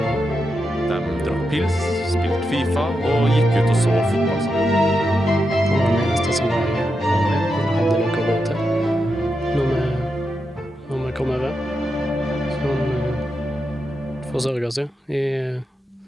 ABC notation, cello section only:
X:1
M:3/4
L:1/8
Q:1/4=119
K:Dm
V:1 name="Cello section"
A2 G F B2 | A G F C3 | D2 F2 G2 | B2 G2 E2 |
F4 D2 | E2 F2 E2 | F2 E F G A | D,,6- |
D,,6 |]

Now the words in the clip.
og De drakk pils, spilte Fifa og gikk ut og så fotball sammen. Han var den eneste som var i arbeid, eller hadde noe å gå til når vi, når vi kom over. Så han uh, forsørga seg i,